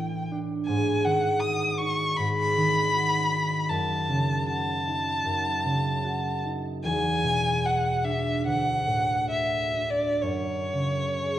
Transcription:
Already playing: A2 E3 B3 D4 E4 G5
0.31 D4
0.66 G#2 G#5
1.05 D#3 F#5
1.40 F#4 D#6
1.78 D#4 C#6
2.17 G#2 B5
2.57 D#3
2.94 F#4
3.31 D#4
3.69 F#2 A5
4.09 C#3
4.48 F#4 A5
4.87 D#4
5.25 F#2
5.65 C#3
6.04 F#4
6.45 D#4
6.84 E2 G#5
7.23 B2
7.64 F#4 F#5
8.04 D4 E5
8.45 D2 F#5
8.86 A2
9.29 F#4 E5
9.74 D4
9.90 D5
10.22 F#2 C#5
10.73 C#3
11.22 G#4

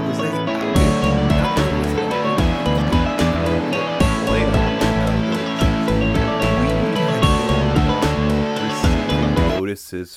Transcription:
Already playing: E2 A2 E3 A3 B3 C#4 E4 G#4
0.06 G#4
0.19 B3 C#5
0.33 B4
0.47 A2 E3 A3 C#4 E4 C#5
0.62 G#4
0.74 D2 D3 F#3 A3 D4 F#4 C#5, kick, crash, ride
1.02 C#2 C#5, ride
1.18 D5
1.29 D2 F#3 A3 D4 F#4 E5, kick, ride
1.45 B4
1.56 D2 D3 F#3 A3 D4 F#4 C#5, snare, ride
1.71 D2
1.84 B4, ride
1.98 A4
2.10 A3 D4 F#4 B4, ride
2.25 C#5
2.37 E2 E3 B3 D4 G#4 E5, kick, ride
2.66 D2 B4, ride
2.78 D5
2.91 E2 E3 B3 D4 G#4 B4, kick, ride
3.06 E5
3.18 E2 E3 B3 D4 G#4 D5, snare, ride
3.34 E2
3.46 B4, ride
3.59 A4
3.72 B3 D4 G#4 C#5, ride
3.87 D5
3.99 A1 A2 E3 A3 C#4 E4 A4 C#5, kick, crash
4.27 G#1 C#5, ride
4.40 D5
4.53 A1 A3 C#4 E4 A4 E5, kick, ride
4.67 B4
4.79 A1 A3 C#4 E4 A4 C#5, snare, ride
4.84 A2 E3
4.96 A1
5.06 B4, ride
5.20 A4
5.32 A4 B4, ride
5.36 A3 C#4 E4
5.46 C#5
5.59 A1 A2 E5, kick, ride
5.63 E3 A3 C#4 E4 A4
5.88 G#1 B4, ride
6.01 C#5
6.14 A1 A3 C#4 E4 A4, kick, ride
6.28 D5
6.40 A1 C#4 E4 A4 C#5, snare, ride
6.45 A2 E3 A3
6.57 A1
6.67 B4, high tom, ride
6.81 A4, mid tom
6.95 A3 C#4 E4 A4 B4, mid tom, ride
7.08 C#5, floor tom
7.22 D2 D3 A3 D4 F#4 A4 C#5, kick, crash
7.49 C#2 C#5, ride
7.62 D5
7.75 D2 A3 D4 F#4 A4 E5, kick, ride
7.89 B4
8.02 D2 A3 D4 F#4 A4 C#5, snare, ride
8.06 D3
8.17 D2
8.30 B4, ride
8.43 A4
8.56 D4 F#4 A4 B4, ride
8.69 C#5
8.83 E2 E3 B3 D4 G#4 E5, kick, ride
9.09 D2 B4, ride
9.23 D5
9.36 E2 E3 B3 D4 G#4 B4, kick, ride
9.50 E5

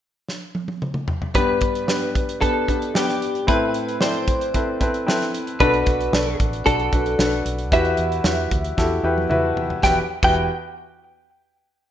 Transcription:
0.28 snare
0.55 high tom
0.68 high tom
0.82 mid tom
0.94 mid tom
1.08 floor tom
1.22 floor tom
1.34 G2 B3 D4 G4 B4, kick, closed hi-hat
1.61 kick, closed hi-hat
1.75 closed hi-hat
1.87 B3 D4 G4 B4, snare
2.02 closed hi-hat
2.15 kick, closed hi-hat
2.29 closed hi-hat
2.41 B3 D4 G4 A4 B4, kick, closed hi-hat
2.67 B3 D4 G4 B4, kick, closed hi-hat
2.82 closed hi-hat
2.94 B3 D4 G4 B4, snare
3.09 snare
3.22 closed hi-hat
3.35 closed hi-hat
3.47 A2 C4 E4 A4 B4, kick, closed hi-hat
3.74 closed hi-hat
3.89 closed hi-hat
4.01 C4 E4 A4 C5 D5, snare
4.14 closed hi-hat
4.28 kick, closed hi-hat
4.41 closed hi-hat
4.54 C4 E4 A4 B4, kick, closed hi-hat
4.80 C4 E4 A4 B4, kick, closed hi-hat
4.94 closed hi-hat
5.06 C4 E4 A4 B4, snare
5.21 snare, closed hi-hat
5.34 closed hi-hat
5.47 closed hi-hat
5.60 B1 B2 D4 F#4 A4 B4, kick, closed hi-hat
5.74 closed hi-hat
5.86 B1, kick, closed hi-hat
6.01 closed hi-hat
6.12 B1 D4 F#4 A4 D5, snare
6.40 A1, kick, closed hi-hat
6.53 closed hi-hat
6.65 B1 D4 F#4 A4 D5, kick, closed hi-hat
6.79 closed hi-hat
6.92 B1 D4 F#4 A4 B4, kick, closed hi-hat
7.06 closed hi-hat
7.18 B1 D4 F#4 A4 B4, snare
7.33 closed hi-hat
7.45 B1, closed hi-hat
7.58 closed hi-hat
7.72 E2 E3 E4 F#4 G4 B4 E5, kick, closed hi-hat
7.85 closed hi-hat
7.97 E2, closed hi-hat
8.12 closed hi-hat
8.24 E2 E4 F#4 G4 B4, snare
8.51 D2, kick, closed hi-hat
8.64 closed hi-hat
8.77 E2 E4 F#4 G4 A4, kick, snare
9.03 E2 E4 F#4 G4 B4 G5
9.18 high tom
9.29 E2 E4 F#4 G4 B4 E5, mid tom
9.56 E2, floor tom
9.70 floor tom
9.83 E1 E2 E4 F#4 G4 B4 G5, kick, snare
10.23 E1 E2 E4 F#4 G4 B4 G5, kick, crash

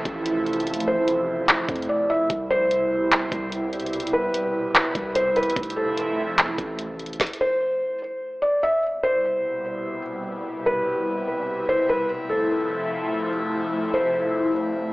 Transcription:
Already playing: C3 F3 A3 E4 A4
0.05 A1, kick, closed hi-hat
0.26 closed hi-hat
0.46 closed hi-hat
0.53 closed hi-hat
0.60 closed hi-hat
0.67 closed hi-hat
0.74 closed hi-hat
0.80 closed hi-hat
0.88 C5
1.08 closed hi-hat
1.48 clap, closed hi-hat
1.69 F2, kick, closed hi-hat
1.76 closed hi-hat
1.82 closed hi-hat
1.89 D5
2.10 E5
2.30 C2 B2 G3, kick, closed hi-hat
2.51 C5
2.71 closed hi-hat
3.12 clap, closed hi-hat
3.32 C2, kick, closed hi-hat
3.52 closed hi-hat
3.73 closed hi-hat
3.80 closed hi-hat
3.86 closed hi-hat
3.93 closed hi-hat
4.00 closed hi-hat
4.07 closed hi-hat
4.13 B4
4.34 closed hi-hat
4.75 clap, closed hi-hat
4.95 C2, kick, closed hi-hat
5.15 C5, closed hi-hat
5.36 B4, closed hi-hat
5.43 closed hi-hat
5.50 closed hi-hat
5.56 F1 C3 F3 A3 E4, kick, closed hi-hat
5.63 closed hi-hat
5.70 closed hi-hat
5.76 A4
5.97 closed hi-hat
6.38 F2, clap, closed hi-hat
6.48 F1
6.58 A1, kick, closed hi-hat
6.79 closed hi-hat
6.99 closed hi-hat
7.06 closed hi-hat
7.13 closed hi-hat
7.20 kick, snare, closed hi-hat
7.27 closed hi-hat
7.33 closed hi-hat
7.41 C5
8.42 D5
8.63 E5
8.83 B2 C3 G3 E4
9.03 C5
10.66 B4
11.69 C5
11.89 B4
12.10 F3 A3
12.29 A4
13.94 C5

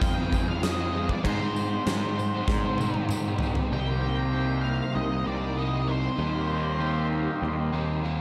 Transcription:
Already playing: D#3 G#3 C4 F4 G#4 F5 D#6
0.00 F2 D#3 G5, kick, tambourine, crash
0.17 D#3 G#3 C4 F4 G#4
0.31 D#3 F3 G#3 C4 F4 G#4, kick, tambourine
0.48 F5
0.63 F2 C3 D#3 F3 G#3 C4 F4 G#4 D#5, snare, tambourine, crash
0.78 D#3 G#3 C4 F4 G#4
0.94 D#3 F3 G#3 C4 F4 G#4
1.09 G#3 C4 F4 D5, kick
1.23 G#2 D#3 G#3 C4 D#4 C5 G5, kick, tambourine, crash
1.27 G4 C6
1.41 G#3 C4 D#4
1.55 G#3 C4 D#4 G4, tambourine
1.70 C4 D#4 G4
1.86 G#2 D#3 G#3 C4 D#4 G4, snare, tambourine, crash
2.01 C4 D#4 G4
2.06 G#3
2.18 C4, muted overdriven electric guitar stroke, tambourine
2.33 G#3 C4 D#4 G4
2.48 G#2 D#3, kick, snare, tambourine
2.63 C4 D#4 G4
2.67 G#3
2.78 D#3 G#3 C4 D#4 G4, high tom, tambourine
2.94 high tom
3.09 G#2 D#3 G#3 C4, mid tom, tambourine
3.13 D#4 G4
3.25 G#3 C4 D#4 G4
3.39 D#3 G#3, floor tom, tambourine
3.43 C4 D#4 G4
3.55 G#3 C4 D#4, floor tom
3.70 C2 C3 D#3 G3 A#3 C4 D#4 A#4 G5 C6
3.76 G4
4.02 A#3 G5
4.32 C3 D#3 G3 C4 D#4
4.62 A#3 F5
4.95 C2 G4 D#5
5.26 C2 G3 C4 D#4 D5
5.56 C3 G3 C4 D#4 G4 D#5
5.87 G3 C4 D#4 C5
6.16 D#2 D#3 G3 A#3 C4 D#4 G4 C6
6.21 G4
6.50 A#3
6.79 D#3 G3 A#3 D#4
7.12 A#3
7.42 D#2 G4
7.72 D#2 G3 A#3 C4 D#4
8.03 D#3 G3 A#3 D#4 G4

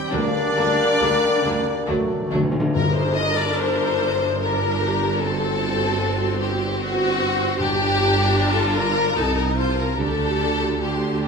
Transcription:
Already playing: G3 C4 G4 G5
0.11 D2 D3 G3 A#3 D4 A#4 D5
0.57 D2 D3 G3 A#3 D4
1.00 D2 D3 G3 A#3 D4
1.45 D2 D3 G3 A#3 D4
1.87 D2 D3 F#3 A3 D4
1.96 D3
2.03 D3
2.11 D3
2.20 D3
2.28 D3 A3
2.32 D2 D3 F#3 D4
2.43 D3
2.52 D3
2.60 D3
2.75 G1 G2 D4 A#4 A#5, tam-tam
2.96 C5
3.17 D#5
3.38 D5
3.60 C5
4.42 D4 A#4 A#5
4.83 G4
5.22 C4 F#4 A4 C6
6.42 G4
6.81 C4 F#4 C6
7.59 G1 G2 D4 G4 A#5
8.36 F4
8.56 A4
8.75 A#4
9.16 C2 C3 D#4 A4 A5
9.38 A#4
9.57 F4 C5
9.79 A#4
9.97 D2 D3 D4 G4 A4 A#5
10.83 D4 G4 C6

